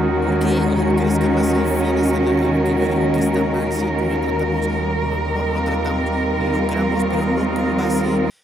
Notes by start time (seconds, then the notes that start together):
Already playing: D#2 D#3 G#3 C#4 F#4 A#4
0.01 A#4
4.81 G3
5.39 C4
5.47 F4